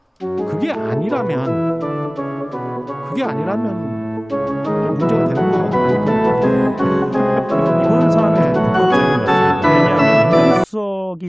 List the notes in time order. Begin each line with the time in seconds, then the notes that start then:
0.22 F#2
0.40 G#2
0.75 A2
1.11 B2
1.47 E3
1.83 D3
2.18 C#3
2.54 B2
2.89 C#3
3.25 A2
4.32 C#2 C#3
4.49 C#3
4.66 G#1 G#2 D#3
5.02 B1 B2 E3
5.37 A1 A2 F#3
5.55 G#1 G#2
5.73 F#1 F#2 B3
5.91 G#1 G#2
6.08 A1 A2 A3
6.26 B1 B2
6.44 C2 C3 G#3
6.80 C#2 C#3 F#3
7.15 C2 C3 G#3
7.51 C#2 C#3 E3
7.68 B1 B2
7.85 A1 A2
8.03 G#1 G#2
8.20 A1 A2
8.38 B1 B2
8.56 A1 A2 F#3
8.75 F#4
8.92 B1 B2 C#3 G#4
9.28 C#2 C#3 F#3 A4
9.64 D2 D3 E3 B4
9.81 D3
9.99 A1 A2 C#3 E5
10.16 D3
10.33 B1 B2 E3 D5
10.51 F#3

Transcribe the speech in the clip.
그게 아니라면 그게 아니라면 좀 문제가 되는 거 아닐까요? 이번 사안은 예. 좀 복합적인 것 같습니다. 예. 왜냐하면 민정수석이